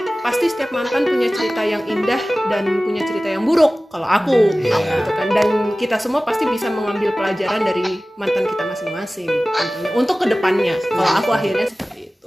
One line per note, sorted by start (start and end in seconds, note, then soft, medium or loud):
0.06 0.32 A4 loud
0.32 0.41 B4 medium
0.41 0.60 A4 medium
0.60 0.73 B4 medium
0.74 0.91 C5 medium
0.92 1.06 B4 medium
1.06 1.31 F#4 loud
1.32 1.35 G4 medium
1.39 1.89 E4 medium
1.90 1.96 E4 medium
1.96 2.03 F#4 medium
2.03 2.28 G4 medium
2.29 2.35 B4 medium
2.36 2.52 A4 loud
2.52 2.68 B4 medium
2.66 3.00 F#4 medium
3.00 3.80 E4 medium
4.32 4.49 G4 medium
4.49 4.65 F#4 medium
4.65 4.89 B4 medium
4.90 4.99 B4 medium
4.99 5.08 A4 medium
5.09 5.20 A4 medium
5.21 5.30 D5 medium
5.30 5.48 B4 loud
5.50 5.64 A4 medium
5.64 5.89 G4 medium
6.30 6.47 A4 loud
6.46 6.51 B4 medium
6.62 6.86 G4 medium
6.87 6.95 G4 medium
6.95 7.04 A4 medium
7.05 7.16 A4 medium
7.17 7.27 E4 medium
7.27 7.46 G4 medium
7.46 7.59 A4 medium
7.61 7.84 A4 medium
8.27 8.45 B4 loud
8.45 8.61 A4 medium
8.59 8.85 D5 medium
8.87 9.01 D5 medium
9.28 9.45 B4 medium
9.46 9.60 A4 medium
9.60 9.84 D5 medium
9.85 10.00 D5 medium
10.26 10.43 G4 medium
10.43 10.58 F#4 medium
10.59 10.83 B4 medium
10.84 10.91 B4 medium
10.91 11.09 A4 medium
11.09 11.24 G4 medium
11.23 11.69 D5 medium
11.54 11.69 B4 medium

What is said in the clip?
pasti setiap mantan punya cerita yang indah dan punya cerita yang buruk kalau aku iya. gitu kan. Dan kita semua pasti bisa mengambil pelajaran dari mantan kita masing-masing tentunya untuk ke depannya kalau aku akhirnya seperti itu.